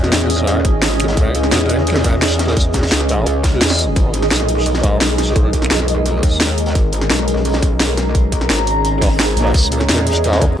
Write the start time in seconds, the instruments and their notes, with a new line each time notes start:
Already playing: wobble bass E2, analog synth pad C#4 G#4 D#5, ambient pad C#4 E4 G#4
0.04 snare
0.12 wobble bass E2, snare, closed hi-hat
0.21 snare
0.30 closed hi-hat, open hi-hat
0.47 closed hi-hat
0.65 wobble bass G#1, kick, closed hi-hat
0.82 snare, closed hi-hat
1.00 closed hi-hat
1.08 snare, closed hi-hat
1.17 wobble bass C#2, kick, closed hi-hat
1.35 closed hi-hat
1.43 snare
1.52 wobble bass E2, snare, closed hi-hat
1.61 snare
1.69 closed hi-hat
1.78 snare
1.87 closed hi-hat, open hi-hat
1.96 snare
2.04 wobble bass E2, kick, snare, closed hi-hat
2.11 ambient pad D#5
2.21 snare, closed hi-hat
2.31 snare
2.39 snare, closed hi-hat
2.48 snare, closed hi-hat
2.57 kick, closed hi-hat
2.74 kick, snare, closed hi-hat
2.83 snare
2.92 wobble bass C#2, snare, closed hi-hat
3.00 snare
3.08 closed hi-hat, open hi-hat
3.26 wobble bass C#2, closed hi-hat
3.44 kick, snare, closed hi-hat
3.61 wobble bass E2, snare, closed hi-hat
3.70 snare, closed hi-hat
3.79 closed hi-hat
3.96 wobble bass G#1, analog synth pad G#3 D#4 A#4, kick, closed hi-hat
4.13 closed hi-hat
4.22 snare
4.31 wobble bass B1, snare, closed hi-hat
4.40 snare
4.49 closed hi-hat
4.65 closed hi-hat, open hi-hat
4.74 snare
4.83 wobble bass B1, kick, closed hi-hat
5.01 snare, closed hi-hat
5.18 snare, closed hi-hat, open hi-hat
5.27 snare
5.36 kick, closed hi-hat
5.53 kick, closed hi-hat
5.62 snare
5.70 wobble bass B1, snare, closed hi-hat
5.79 snare
5.88 closed hi-hat, open hi-hat
6.06 closed hi-hat
6.23 wobble bass D#2, kick, closed hi-hat
6.40 snare, closed hi-hat
6.58 closed hi-hat
6.66 snare, closed hi-hat
6.75 wobble bass G#1, analog synth pad C#4, ambient pad A#5, kick, closed hi-hat
6.92 closed hi-hat
7.01 snare
7.10 wobble bass B1, snare, closed hi-hat
7.19 snare
7.28 closed hi-hat
7.36 snare
7.45 closed hi-hat, open hi-hat
7.53 snare
7.62 wobble bass B1, kick, closed hi-hat
7.80 snare, closed hi-hat
7.97 snare, closed hi-hat
8.15 kick, closed hi-hat
8.32 kick, closed hi-hat
8.41 snare
8.49 wobble bass G#1, snare, closed hi-hat
8.59 snare
8.67 closed hi-hat, open hi-hat
8.85 closed hi-hat
9.02 kick, snare, closed hi-hat
9.20 snare, closed hi-hat
9.37 fm bass A#1, snare, closed hi-hat
9.46 snare
9.54 wobble bass C#2, ambient pad C#4, analog synth pad G#4 D#5, kick, closed hi-hat
9.71 ambient pad E4, closed hi-hat
9.80 snare
9.89 wobble bass E2, snare, closed hi-hat
9.98 snare
10.07 closed hi-hat
10.24 closed hi-hat, open hi-hat
10.33 snare
10.41 wobble bass E2, kick, closed hi-hat